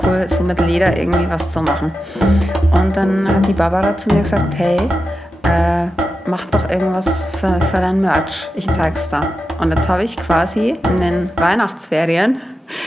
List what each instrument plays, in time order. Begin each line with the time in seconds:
0.03 bombo rim, bombo low, djembe slap, djembe tone, djembe bass
0.20 bombo rim
0.30 cowbell, djembe slap, djembe tone
0.45 bombo rim, djembe slap
0.58 bombo rim, djembe tone
0.73 cowbell, djembe slap
0.86 bombo rim, bombo low, djembe tone
1.00 bombo rim, djembe slap
1.13 bombo rim, cowbell, djembe slap, djembe tone, djembe bass
1.40 djembe slap
1.54 bombo rim, bombo low, djembe slap
1.67 bombo rim, cowbell, djembe slap, djembe tone
1.94 cowbell, djembe slap
2.09 djembe slap
2.15 talking drum A3
2.21 talking drum G3, bombo rim, bombo low, djembe slap, djembe tone, djembe bass
2.28 djembe bass
2.41 djembe slap
2.49 cowbell
2.55 djembe slap
2.63 djembe slap, djembe bass
2.75 bombo rim, djembe slap, djembe tone, djembe bass
2.90 cowbell
3.03 talking drum A3
3.17 djembe slap
3.24 talking drum A3
3.28 talking drum G3, bombo rim, bombo low, cowbell, djembe tone, djembe bass
3.44 djembe slap
3.57 djembe tone
3.71 bombo rim, djembe slap
3.82 bombo rim, cowbell, djembe tone, djembe bass
4.10 talking drum E3, cowbell, djembe slap
4.24 djembe slap, djembe tone
4.31 talking drum E3
4.37 talking drum D3, bombo rim, bombo low, djembe tone, djembe bass
4.64 cowbell
4.78 djembe slap
4.90 bombo rim, djembe tone, djembe bass
5.06 cowbell
5.32 djembe slap
5.44 bombo rim, bombo low, cowbell, djembe slap, djembe tone, djembe bass
5.58 djembe tone
5.86 bombo rim, djembe slap
5.98 bombo rim, cowbell, djembe tone, djembe bass
6.26 cowbell, djembe slap
6.41 djembe slap
6.53 bombo rim, bombo low, djembe tone, djembe bass
6.80 cowbell
6.94 djembe slap
7.06 bombo rim, djembe tone, djembe bass
7.21 cowbell
7.34 djembe slap
7.48 djembe slap, djembe tone
7.60 bombo rim, bombo low, cowbell, djembe tone, djembe bass
7.76 djembe slap
8.02 bombo rim, djembe slap
8.14 bombo rim, cowbell, djembe tone, djembe bass
8.42 cowbell, djembe slap
8.57 djembe slap
8.68 bombo rim, bombo low, djembe tone, djembe bass
8.83 bombo rim, djembe slap
8.95 cowbell, djembe tone
9.10 djembe slap
9.22 bombo rim, djembe slap, djembe tone, djembe bass
9.38 cowbell
9.50 bombo rim, djembe slap
9.64 bombo rim, djembe tone
9.76 bombo rim, bombo low, cowbell, djembe tone, djembe bass
10.18 bombo rim, djembe slap
10.30 bombo rim, cowbell, djembe tone, djembe bass
10.46 bombo rim
10.57 cowbell
10.72 djembe slap
10.84 talking drum A3, bombo rim, bombo low, djembe slap, djembe tone, djembe bass
10.98 djembe tone
11.11 cowbell
11.26 djembe slap
11.37 bombo rim, djembe tone, djembe bass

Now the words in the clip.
cool, so mit Leder irgendwie was zu machen. Und dann hat die Barbara zu mir gesagt, hey, äh, mach doch irgendwas für, für dein Merch. Ich zeig's da. Und jetzt habe ich quasi in den Weihnachtsferien